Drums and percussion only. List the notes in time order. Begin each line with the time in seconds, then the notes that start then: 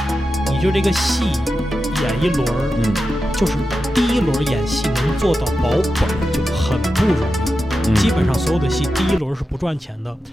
0.09 closed hi-hat
0.34 closed hi-hat
0.47 closed hi-hat
0.84 closed hi-hat
0.96 clap, closed hi-hat
1.09 closed hi-hat
1.34 closed hi-hat
1.47 closed hi-hat
1.59 high conga
1.71 high bongo
1.84 closed hi-hat
1.96 clap, closed hi-hat, high conga
2.09 closed hi-hat
2.22 low conga
2.34 closed hi-hat, high conga
2.47 closed hi-hat
2.60 high bongo
2.71 high bongo, high conga
2.84 closed hi-hat
2.97 clap, closed hi-hat
3.10 high conga
3.34 closed hi-hat
3.47 closed hi-hat
3.59 high conga
3.71 clap, high bongo
3.84 closed hi-hat
3.96 clap, closed hi-hat, high conga
4.09 closed hi-hat
4.21 low conga
4.34 closed hi-hat, high conga
4.46 closed hi-hat
4.72 high conga
4.84 closed hi-hat
4.97 clap, closed hi-hat
5.09 high conga
5.34 closed hi-hat
5.46 closed hi-hat
5.59 high conga
5.71 high bongo
5.84 closed hi-hat
5.96 clap, closed hi-hat, high conga
6.09 closed hi-hat
6.23 low conga
6.34 closed hi-hat, high conga
6.47 closed hi-hat
6.59 high bongo
6.71 high bongo, high conga
6.84 closed hi-hat
6.96 clap, closed hi-hat
7.09 high conga
7.34 closed hi-hat
7.47 closed hi-hat
7.59 closed hi-hat, high conga
7.71 clap, high bongo
7.84 closed hi-hat
7.97 clap, closed hi-hat, high conga
8.09 closed hi-hat
8.22 low conga
8.34 closed hi-hat, high conga, low conga
8.47 closed hi-hat
8.72 high conga
8.84 closed hi-hat
8.97 clap, closed hi-hat
9.09 closed hi-hat, high conga